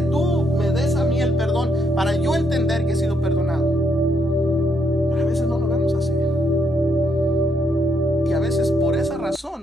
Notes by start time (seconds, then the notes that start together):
Already playing: E2 B2 E4 G4 D5 E5
9.11 E2 B2